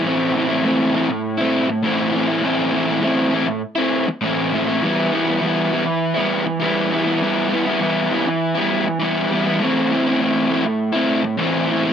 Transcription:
X:1
M:4/4
L:1/16
Q:1/4=101
K:Ador
V:1 name="Overdriven electric guitar"
[A,,E,A,CE]2 [E,A,CE] [A,CE] [A,,E,A,CE]2 [E,A,CE]3 [A,CE]3 [A,,E,A,CE]2 [E,A,CE] [A,CE] | [A,,E,A,CE]2 [E,A,CE] [A,CE] [A,,E,A,CE]2 [E,A,CE]3 [A,CE]3 [A,,E,A,CE]2 [E,A,CE] [A,CE] | [E,G,B,E]2 [E,G,B,E] [G,B,E] [E,G,B,E]2 [E,G,B,E]3 [G,B,E]3 [E,G,B,E]2 [E,G,B,E] [G,B,E] | [E,G,B,E]2 [E,G,B,E] [G,B,E] [E,G,B,E]2 [E,G,B,E]3 [G,B,E]3 [E,G,B,E]2 [E,G,B,E] [G,B,E] |
[A,,E,A,CE]2 [E,A,CE] [A,CE] [A,,E,A,CE]2 [E,A,CE]3 [A,CE]3 [A,,E,A,CE]2 [E,A,CE] [A,CE] |]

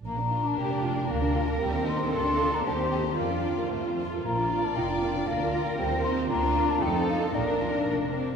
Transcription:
X:1
M:2/4
L:1/16
Q:1/4=115
K:Bb
V:1 name="Flute"
b3 a g4 | f2 f2 g2 c'2 | c'3 b a2 g2 | f4 z4 |
b3 a g4 | f2 f2 g2 c'2 | b3 a g2 f2 | d4 z4 |]
V:2 name="Violin section"
B8- | B4 G4 | B4 c4 | d4 c2 z2 |
d8- | d4 c4 | B4 A4 | B6 z2 |]
V:3 name="Cello section"
z4 G2 F2 | B8 | A4 G4 | F6 z2 |
z4 E2 D2 | B8 | F4 A4 | B6 z2 |]
V:4 name="Viola section"
D8- | D4 C4 | D4 C4 | F8- |
F8 | F4 C4 | D4 E4 | D6 z2 |]
V:5 name="Violin section"
B, D F D B, D F D | B, D F D G, C E C | B, D F D G, C E G | B, D F B A, C F A |
B, D F B F D B, D | B, D F B G, C E G | B, D F D A, C E F | B, D F D B,2 C2 |]
V:6 name="Double bass section" clef=bass
B,,,4 F,,,4 | D,,4 E,,4 | D,,4 E,,4 | F,,4 F,,4 |
B,,,4 F,,,4 | D,,4 E,,4 | D,,4 F,,4 | B,,,4 F,,,4 |]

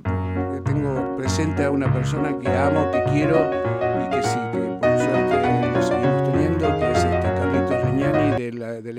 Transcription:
X:1
M:4/4
L:1/8
Q:"Swing" 1/4=201
K:F#
V:1 name="Grand piano"
z8 | z8 | [Fc] [CA] [Fc] [Fd]2 [Ec] [Fd] [Fc]- | [Fc] [Fd]2 [Ge] [Af]3 z |
[Fd] [DB] [Fd] [Ge] [Bf] [F=d] [Ec] [Fd] | [Fc]4 [Ge] [Fd] [Ge] [Fd] | [Fc] [CA] [Fc] [Fd]2 [Ec] [Fd] [Fc] |]
V:2 name="Grand piano"
[F,,A,]2 [A,CF]2 C,,2 [A,CF]2 | [F,,A,]2 [A,CF]2 C,,2 [A,CF]2 | [F,,A,]2 [A,C]2 C,,2 [A,C]2 | A,,2 [F,C]2 A,,2 [F,C]2 |
[B,,D]2 [F,B,D]2 [B,,=D]2 [F,B,D]2 | C,2 [E,,E,]2 [D,,D,]2 [E,,E,]2 | [F,,A,]2 [F,A,C]2 C,,2 [=A,,,=A,,]2 |]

